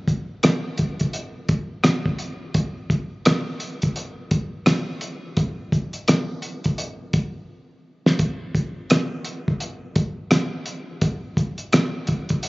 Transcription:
0.08 kick, closed hi-hat
0.43 cross-stick, snare, closed hi-hat
0.78 kick, closed hi-hat
0.99 kick, closed hi-hat
1.13 closed hi-hat
1.49 kick, closed hi-hat
1.84 cross-stick, snare, closed hi-hat
2.06 kick
2.19 closed hi-hat
2.54 kick, closed hi-hat
2.90 kick, closed hi-hat
3.25 cross-stick, snare, closed hi-hat
3.60 closed hi-hat
3.82 kick, closed hi-hat
3.96 closed hi-hat
4.31 kick, closed hi-hat
4.66 cross-stick, snare, closed hi-hat
5.01 closed hi-hat
5.37 kick, closed hi-hat
5.72 kick, closed hi-hat
5.93 closed hi-hat
6.08 cross-stick, snare, closed hi-hat
6.42 closed hi-hat
6.64 kick, closed hi-hat
6.78 closed hi-hat
7.13 kick, closed hi-hat
8.06 snare
8.19 kick, closed hi-hat
8.55 kick, closed hi-hat
8.90 cross-stick, snare, closed hi-hat
9.25 closed hi-hat
9.48 kick
9.60 closed hi-hat
9.96 kick, closed hi-hat
10.31 cross-stick, snare, closed hi-hat
10.66 closed hi-hat
11.01 kick, closed hi-hat
11.37 kick, closed hi-hat
11.58 closed hi-hat
11.73 cross-stick, snare, closed hi-hat
12.07 kick, closed hi-hat
12.29 kick, closed hi-hat
12.43 closed hi-hat

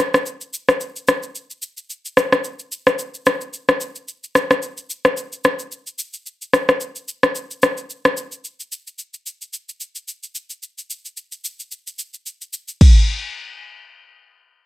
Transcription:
0.14 cross-stick, shaker
0.26 shaker
0.41 shaker
0.54 shaker
0.69 cross-stick, shaker
0.81 shaker
0.96 shaker
1.08 cross-stick, shaker
1.23 shaker
1.35 shaker
1.51 shaker
1.62 shaker
1.77 shaker
1.90 shaker
2.06 shaker
2.17 cross-stick, shaker
2.33 cross-stick, shaker
2.44 shaker
2.59 shaker
2.72 shaker
2.87 cross-stick, shaker
2.99 shaker
3.14 shaker
3.26 cross-stick, shaker
3.41 shaker
3.54 shaker
3.69 cross-stick, shaker
3.81 shaker
3.95 shaker
4.08 shaker
4.24 shaker
4.35 cross-stick, shaker
4.51 cross-stick, shaker
4.62 shaker
4.77 shaker
4.90 shaker
5.05 cross-stick, shaker
5.17 shaker
5.33 shaker
5.44 cross-stick, shaker
5.59 shaker
5.72 shaker
5.87 shaker
5.99 shaker
6.14 shaker
6.26 shaker
6.42 shaker
6.53 cross-stick, shaker
6.69 cross-stick, shaker
6.81 shaker
6.96 shaker
7.08 shaker
7.23 cross-stick, shaker
7.35 shaker
7.51 shaker
7.63 cross-stick, shaker
7.77 shaker
7.90 shaker
8.05 cross-stick, shaker
8.17 shaker
8.32 shaker
8.45 shaker
8.60 shaker
8.72 shaker
8.87 shaker
8.99 shaker
9.14 shaker
9.27 shaker
9.42 shaker
9.54 shaker
9.69 shaker
9.81 shaker
9.96 shaker
10.08 shaker
10.23 shaker
10.35 shaker
10.50 shaker
10.63 shaker
10.78 shaker
10.90 shaker
11.05 shaker
11.17 shaker
11.32 shaker
11.45 shaker
11.60 shaker
11.72 shaker
11.87 shaker
11.99 shaker
12.14 shaker
12.26 shaker
12.42 shaker
12.53 shaker
12.68 shaker
12.81 kick, crash

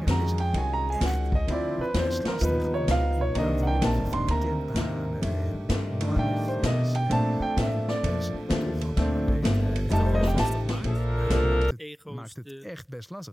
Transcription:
Already playing: G#3 C#4 F4 G#4
0.07 F2 D#3 G#3 C#4 F#4 A#5, kick, snare, hi-hat pedal, ride
0.38 G5, ride
0.53 C2 D#3 G#3 C#4 F#4, kick, ride
0.58 G#5
0.74 A#5
0.90 G#5
1.01 C#2 D#3 G#3 C#4 F#4, kick, snare, hi-hat pedal, ride
1.06 F#5
1.32 D#5, kick
1.47 D2 D3 F3 C4 D4 E4 C5, kick, ride
1.53 D5
1.78 B4, muted upright bass stroke
1.94 E2 D3 F3 C4 E4, kick, snare, hi-hat pedal, ride
1.99 C5
2.25 A#4, muted upright bass stroke, snare, ride
2.41 D#2 G2 F3 G3 B3 D#4 F4 B4, kick, ride
2.74 C#5
2.87 C#2 G2 F3 B3 D#4 F5, kick, snare, hi-hat pedal, ride
3.21 C#5
3.34 C2 C3 D#3 A#3 C4 D4 A#4, kick, ride
3.38 D#5
3.63 F#5
3.67 G5
3.81 A#1 C3 D#3 A#3 D4 A5, kick, snare, hi-hat pedal, ride
3.98 G1
4.12 D#1 D#3 A#3 D4 C6, ride
4.28 D2 C3 D#3 A#3 D4 A#5, kick, ride
4.75 D#2 C3 D#3 A#3 D4, kick, snare, hi-hat pedal, ride
5.21 F2 D#3 A3 D4 G4, kick, ride
5.53 muted upright bass stroke
5.69 F2 G2 D#3 A3 D4, kick, snare, hi-hat pedal, ride
6.01 D#3 G3 A3 D4, ride
6.16 F2 A2 D#3 A3 D4 G5, kick
6.48 C5
6.62 F2 B2 D#3 A3 D4 D#5, kick, snare, hi-hat pedal, ride
6.95 G5, ride
7.09 A#2 F3 A3 C4 D4 A4 A5, kick, ride
7.40 G5, muted upright bass stroke
7.56 A2 A#2 F3 A3 D4 E5, kick, snare, hi-hat pedal, ride
7.88 D5, snare
8.03 F2 A#2 F3 A3 D4, kick, ride
8.34 muted upright bass stroke
8.49 D#2 A#2 F3 A3 D4, kick, snare, hi-hat pedal, ride
8.81 ride
8.97 D2 A#2 F3 A3 C4 D4, kick, snare, ride
9.28 kick
9.43 G1 A#2 F3 A3 D4, kick, snare, hi-hat pedal, ride
9.76 ride
9.90 F1 F3 G3 A3 D#4 G4 A5, kick, ride
10.05 C5
10.15 D#5
10.22 snare
10.27 G5
10.37 A1 F3 A3 D#4 G4 A5, kick, snare, hi-hat pedal, ride
10.69 snare, ride
10.83 A#1 A#2 F3 A3 D4 A4 A#4, kick, ride
11.30 C2 A#2 F3 A3 A#3 C4 D4 A4, kick, snare, hi-hat pedal, ride
11.61 ride

